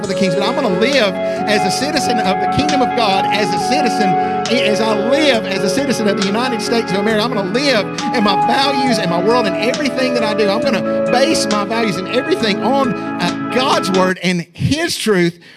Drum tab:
CC |x---------------|----------------|----------------|----------------|
HH |x-x-x-x-x-x-x-x-|x-x-x-x-x-x-x-x-|x-x-x-x-x-x-x-x-|x-x-x-x-x-x-x-x-|
SD |----o-------o---|----o-------o---|----o-------o---|----o-------o-oo|
BD |o-------o-o-----|o-------o-o-----|o-------o-o-----|o-----o-o-o-----|